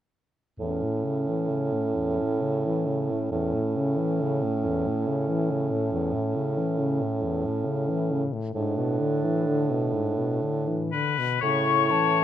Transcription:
0.59 E2 A2 C#4
0.83 A2
1.05 C#3
1.29 E3
1.50 C#3
1.73 A2
1.96 E2
2.20 A2
2.42 C#3
2.66 E3
2.88 C#3
3.10 A2
3.32 E2 A2 C#4
3.54 A2
3.77 C#3
3.98 E3
4.21 C#3
4.43 A2
4.66 E2
4.87 A2
5.08 C#3
5.29 E3
5.51 C#3
5.71 A2
5.93 E2
6.14 A2
6.36 C#3
6.58 E3
6.80 C#3
7.02 A2
7.23 E2
7.45 A2
7.66 C#3
7.89 E3
8.12 C#3
8.33 A2
8.55 G#2 A2 D4
8.77 B2
9.00 D3
9.24 E3
9.47 D3
9.70 B2
9.94 G#2
10.17 B2
10.42 D3
10.68 E3
10.91 D3 B4
11.19 B2
11.41 A2 C#3 E4 C#5 C#6
11.91 E3 C#4 A5

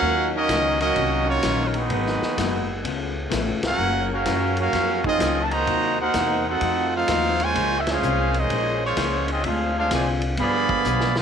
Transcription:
Already playing: A#3 C#4 F#4 A#4 F5 F#5
0.01 D#2 D#3 F#3 C#4 D#4 F4
0.35 F#3 A#3 C#4 D#4 F#4 A#4 D#5
0.49 C#2 D#3 F#3 C#4 F4, kick, snare, hi-hat pedal, ride
0.81 F#3 A#3 C#4 D#4 F#4 A#4 D#5, ride
0.95 C2 D#3 F#3 C#4, kick, ride
0.99 F4
1.27 F#3 A#3 C#4 F4 F#4 C#5
1.42 A#1 D#3 F#3 C#4 F4, kick, snare, hi-hat pedal, ride
1.66 A#4
1.74 D#3 F#3 G#3 B3 D#4 F#4 B4, ride
1.90 G#1 G#2 F#3 G#3 B3 D#4 F#4, kick, ride
2.07 snare
2.22 muted upright bass stroke, snare
2.37 F#1 G#2 F#3 B3 D#4, kick, snare, hi-hat pedal, ride
2.84 C#2 C#3 A3 B3 F4, kick, ride
3.30 A1 C#3 A3 B3 F4, kick, snare, hi-hat pedal, ride
3.48 F1
3.63 C#1 A#3 C#4 F#4 A#4 F5 F#5, snare, ride
3.78 F#1 F#3 A#3 C#4 F4
4.11 A#3 C#4 F#4 A#4 F5
4.25 F#2 F#3 A#3 C#4 F4, kick, snare, hi-hat pedal, ride
4.57 A#3 C#4 F#4 A#4 F5, ride
4.73 F2 F#3 A#3 C#4 F4, kick, snare, ride
5.04 C4 D#4 F4 G#4 D#5, kick
5.18 C#2 F#3 A#3 C#4 F4, kick, snare, hi-hat pedal, ride
5.43 A5
5.51 D#3 F#3 A#3 F#4 C5 D#5 A#5, ride
5.66 D#2 C3 A#3 D#4 F#4, kick, ride
6.01 A#3 D#4 F#4 A#4 C5 F#5
6.14 E2 C3 A#3 D#4 F#4, kick, snare, hi-hat pedal, ride
6.48 C4 D#4 F#4 A4 C5 F#5
6.60 F2 D#3 F3 A3 D#4 F4 F#4, kick, ride
6.95 A3 C4 D#4 F4 A4 C5 F5
7.08 D#2 F3 A3 D#4 F#4, kick, snare, hi-hat pedal, ride
7.40 C#3 F3 G#3 F4 C5 C#5 G#5, ride
7.54 C#2 A#2 G#3 A#3 C#4 G#4, kick, ride
7.59 C5
7.79 E5
7.87 G#3 C#4 F4, snare, ride
7.91 C#4 G#4 C5 F5
8.02 C2 A#3 C#4 G#4 C5, hi-hat pedal
8.34 F3 G#3 C#4 D#4, ride
8.38 G#4 C5 D#5
8.50 A#1 A#3 C#4 G#4 C5, kick, ride
8.82 F3 G#3 C#4 F4 C5 C#5
8.96 C#2 A#3 C#4 G#4 C5, kick, snare, hi-hat pedal, ride
9.28 C4 D#4 D#5, ride
9.32 F4 G#4
9.44 D2 D3 G#3 C4 F4 G#4 E5, kick, ride
9.48 D4 G#4 C5 F5
9.76 G#3 C4 D4 F4 G#4 C5 F5
9.90 C2 C3 D3 F3 G#3 C4 F4 G#4 C5 G#5, kick, snare, hi-hat pedal, ride
9.95 D5
10.22 ride
10.37 G1 D3 F3 G3 B3 F4 G#4 D5 F5 B5, kick, ride
10.41 G#4
10.69 kick
10.84 B1 G3 B3 F4 G#4, hi-hat pedal
11.00 snare
11.16 D3 F3 B3, snare

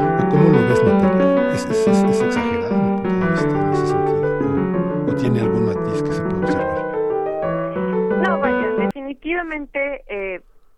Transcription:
Already playing: G4
0.02 E3
0.19 F#3
0.36 F#3 A4
0.53 B3
0.70 A3 B4
0.87 G3
1.03 F#3 C#5
1.20 C#4
1.37 B3
1.70 A3
1.87 G3
2.04 A3
2.20 B3
2.36 A#3 A#4
2.71 G3
3.04 F#3
3.21 E3
3.37 D3 A4
3.55 G4
3.72 F#4
3.89 G4
4.06 A4
4.23 B4
4.40 C#3 G#4
4.57 F#3
4.74 F3 C#5
4.90 D3
5.07 C#3 B4
5.25 G#3
5.41 F#3 A4
5.75 E3
5.92 D3
6.09 E3
6.25 F#3
6.42 D#3 B4
6.59 C5
6.77 B4
6.94 A4
7.10 G4
7.26 D#5
7.42 E3 C#5
7.75 F#3 B4
7.93 A4
8.10 G3 B4
8.27 C#5
8.44 B3 B4
8.60 A3
8.78 G3

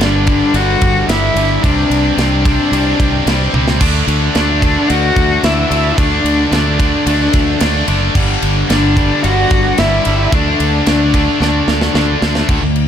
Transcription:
0.00 G1 G2 D3 G3 D4 D5, snare, ride
0.26 G2 D3 G3, kick, ride
0.54 G1 G2 D3 G3 F#4 F#5, ride
0.81 G1, kick, ride
1.08 G1 G2 D3 G3 E4 E5, snare, ride
1.35 G1 G2 D3 G3, ride
1.62 C2 C3 G3 C4 D4 D5, kick, ride
1.90 C2, ride
2.17 C2 C3 G3 C4 D4 D5, snare, ride
2.45 C3 G3 C4, kick, ride
2.72 C2 C3 G3 C4, ride
3.00 C2, kick, ride
3.26 C2 C3 G3 C4, snare, ride
3.53 C#2 C3 G3 C4, high tom
3.68 snare
3.80 D2 D3 A3 D4, kick, crash, splash
4.07 D2, ride
4.34 D2 D3 A3 D4 D5, snare, ride
4.62 D3 A3 D4, kick, ride
4.87 D2 D3 A3 D4 F#4 F#5, ride
5.16 D2, kick, ride
5.43 D2 D3 A3 D4 E4 E5, snare, ride
5.70 D2 D3 A3 D4, ride
5.97 D2 D3 A3 D4 D5, kick, ride
6.24 D2, ride
6.52 D2 D3 A3 D4 D5, snare, ride
6.79 D3 A3 D4, kick, ride
7.06 D2 D3 A3 D4, ride
7.33 D2, kick, ride
7.60 D2 D3 A3 D4, snare, ride
7.87 F#1 D3 A3 D4, ride
8.15 G1 G2 D3 G3, kick, crash
8.42 G1, ride
8.69 G1 G2 D3 G3 D4 D5, snare, ride
8.96 G2 D3 G3, kick, ride
9.23 G1 G2 D3 G3 F#4 F#5, ride
9.51 G1, kick, ride
9.78 G1 G2 D3 G3 E4 E5, snare, ride
10.05 G1 G2 D3 G3, ride
10.32 D2 D3 A3 D4 D5, kick, ride
10.60 D2, ride
10.86 D2 D3 A3 D4 D5, snare, ride
11.14 D3 A3 D4, kick, ride
11.39 D2 D3 A3 D4, snare
11.67 D2, snare
11.81 snare
11.94 D2 D3 A3 D4, snare
12.21 D2 D3 A3 D4, snare
12.35 snare
12.48 D2 D3 A3, kick, crash
12.62 D2 D3 A3
12.76 crash

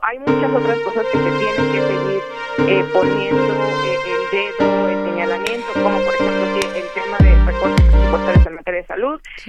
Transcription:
0.27 D3 C4 A#4
0.56 A#4
1.00 C5
1.14 D3 C4 A#4
1.29 C5
1.58 D3 C4 A#4
1.71 D5
2.29 A#4
2.58 D3 C4 A#4
2.87 A#4
3.02 D3 C4 A#4
3.31 D3 C4 A#4 C5
3.60 C5
4.03 A#4
4.60 G3 D4 A#4
5.18 A#4
5.47 finger snap
5.62 C5
5.75 G3 D4 A#4
5.91 C5
6.20 G3 D4 A#4
6.34 D5
6.62 finger snap
6.92 A#4
7.20 G3 D4 G4, kick
7.49 C5
7.64 G3 D4 A#4
7.77 finger snap, kick
7.93 G3 D4 A#4 D5
8.22 C5
8.35 kick

